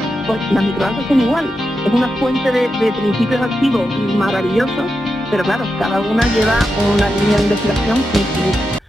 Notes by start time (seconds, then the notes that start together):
0.02 G2 D3 F3 A#3 D4 F4 A#4 D5 G5
0.23 G2 D3 F3 A#3 D4 A#4
0.40 G2 D3 F3 A#3 D4 A#4
0.59 G2 D3 F3 A#3 D4 A#4
0.79 G2 D3 F3 A#3 D4 A#4
0.99 G2 D3 F3 A#3 D4 A#4
1.19 G2 D3 F3 A#3 D4 A#4
1.36 G2 D3 F3 A#3 D4 A#4
1.58 D#3 G3 C4 G4 A#4 C5 D#5 A#5
1.76 D#3 G3 C4 G4 A#4
1.96 D#3 G3 C4 G4 A#4
2.16 D#3 G3 C4 G4 A#4
2.34 D#3 G3 C4 G4 A#4
2.54 D#3 G3 C4 G4 A#4
2.73 D#3 G3 C4 G4 A#4
2.93 D#3 G3 C4 G4 A#4
3.10 A#2 D3 A#3 F4 D5
3.14 C4 F4
3.31 A#2 D3 A#3 C4 F4
3.50 A#2 D3 A#3 C4 F4
3.70 A#2 D3 A#3 C4 F4
3.89 A#2 D3 A#3 C4 F4
4.08 A#2 D3 A#3 C4 F4
4.28 A#2 D3 A#3 C4 F4
4.48 A#2 D3 A#3 C4 F4
4.66 D3 A3 C4 F4 A5
4.87 D3 A3 C4 F4
5.05 D3 A3 C4 F4
5.25 D3 A3 C4 F4
5.43 D#3 G3 C4 D4 G4 D#5 C6
5.63 D#3 G3 C4 D4 G4
5.83 D#3 G3 C4 D4 G4
6.03 D#3 G3 C4 D4 G4
6.21 G1 G2 D3 F3 A#3 D4 G4 A#4 F5 A#5, kick, crash
6.40 G1 G2 D3 F3 A#3 D4 G4 A#4, ride
6.60 G2 D3 F3 A#3 D4 G4 A#4, kick, snare, ride
6.79 G1 G2 D3 F3 A#3 D4 G4 A#4, ride
6.99 G1 G2 D3 F3 A#3 D4 G4 A#4, kick, ride
7.18 D2 G2 D3 F3 A#3 D4 G4 A#4, ride
7.30 snare
7.37 G2 D3 F3 A#3 D4 G4 A#4, kick, snare, ride
7.56 G2 D3 F3 A#3 D4 G4 A#4, ride
7.66 D2
7.75 D#2 D#3 G3 A#3 C4 D#4 G4 A#4 C5 D#5, kick, ride
7.95 D#2 D#3 G3 A#3 C4 D#4 G4 A#4, ride
8.14 D#3 G3 A#3 C4 D#4 G4 A#4, kick, snare, ride
8.34 D#2 D#3 G3 A#3 C4 D#4 G4 A#4, ride
8.52 D#2 D#3 G3 A#3 C4 D#4 G4 A#4, kick, ride
8.71 A#1 D#3 G3 A#3 C4 D#4 G4 A#4, ride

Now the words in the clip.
Pues las microalgas son igual. Es una fuente de, de principios activos maravillosos, pero claro, cada una lleva una línea de investigación infinita.